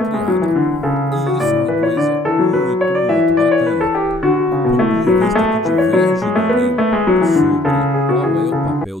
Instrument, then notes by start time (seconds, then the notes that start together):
grand piano
Already playing: B4
0.00 A3
0.14 G#3
0.28 F#3
0.42 E3
0.56 D3
0.83 C#3 A4
1.11 G#4
1.27 F#4
1.40 A2 D5
1.68 E3 B4
1.83 C#5
1.97 D3 D5
2.25 E3 A4
2.39 F#3
2.53 F#3 B4
2.81 C#5
2.95 D5
3.09 E3 E5
3.37 D5
3.52 C#5
3.66 B4
3.81 A4
3.95 G4
4.23 D3 F#4
4.52 C#3
4.65 B2
4.79 A3 E4
5.07 F#3 B4
5.21 G#3
5.35 A3 A4
5.65 E3 B4
5.78 C#5
5.93 F#3 C#5
6.22 G#3
6.36 A3
6.49 B3 B4
6.78 A3
6.93 G#3
7.07 F#3
7.21 E3
7.35 D3
7.65 C#3 A4
7.94 G#4
8.09 F#4
8.23 E3 G#4
8.52 C#3 A4
8.66 D3
8.81 E3 B4